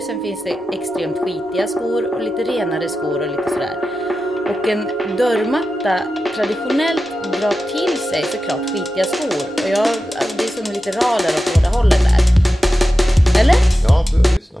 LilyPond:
<<
  \new Staff \with { instrumentName = "Synth texture" } { \time 4/4 \key ees \dorian \tempo 4 = 167 f''1~ | f''1~ | f''1~ | f''1~ |
f''1~ | f''1~ | f''1~ | f''1 |
r1 | r1 | }
  \new Staff \with { instrumentName = "Ambient pad" } { \time 4/4 \key ees \dorian <ees' f' ges' aes' des''>1~ | <ees' f' ges' aes' des''>1~ | <ees' f' ges' aes' des''>1~ | <ees' f' ges' aes' des''>1 |
<des' bes' c''>1~ | <des' bes' c''>1~ | <des' bes' c''>1~ | <des' bes' c''>1 |
r1 | r1 | }
  \new Staff \with { instrumentName = "Sub bass" } { \clef bass \time 4/4 \key ees \dorian r1 | r1 | r1 | r1 |
r1 | r1 | r1 | r1 |
ees,,8. bes,,2 r16 ees,,4~ | ees,,8. bes,,4~ bes,,16 ees,,8 ees,,8. bes,,8. | }
  \new DrumStaff \with { instrumentName = "Drums" } \drummode { \time 4/4 hh16 hh16 hh8 hh16 sn16 hh16 sn16 hh8 <hh sn>8 hh16 sn16 hh8 | hh16 sn16 hh16 sn16 hh16 hh16 hh16 sn16 hho8 hh16 sn16 hh8 hh8 | hh16 hh16 hh8 hh16 sn16 <hh sn>32 <hh sn>32 <hh sn>16 hh8 <hh sn>8 hh16 sn16 hh8 | hh16 sn16 hh16 sn16 hh16 hh16 hh16 sn16 hho8 hh16 sn16 hh8 hh8 |
hh16 hh16 hh8 hh16 sn16 hh16 sn16 hh8 <hh sn>8 hh16 sn16 hh8 | hh16 sn16 hh16 sn16 hh16 hh16 hh16 sn16 hho8 hh16 sn16 hh8 hh8 | hh16 hh16 hh8 hh16 sn16 hh16 sn16 hh8 <hh sn>8 hh16 sn16 hh8 | hh16 sn16 hh16 sn16 hh16 hh16 hh16 hh16 hh16 hh16 <hh sn>16 hh16 <hh sn>16 <hh sn>16 <hh sn>16 <hh sn>16 |
<hh bd>16 hh16 hh8 <hh sn>16 sn16 hh16 sn16 hh16 bd16 <hh sn>8 <hh sn>16 sn16 <hh sn>8 | <hh sn>16 sn16 <hh bd>16 sn16 <hh sn>16 hh16 <hh sn>16 sn16 hho8 <hh bd>8 hh8 <hh sn>8 | }
>>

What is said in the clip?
Sen finns det extremt skitiga skor och lite renare skor och lite sådär. Och en dörrmatta traditionellt drar till sig såklart skitiga skor. Och jag, alltså det är som lite radar åt båda hållen där. Eller? Ja, absolut. Lyssna.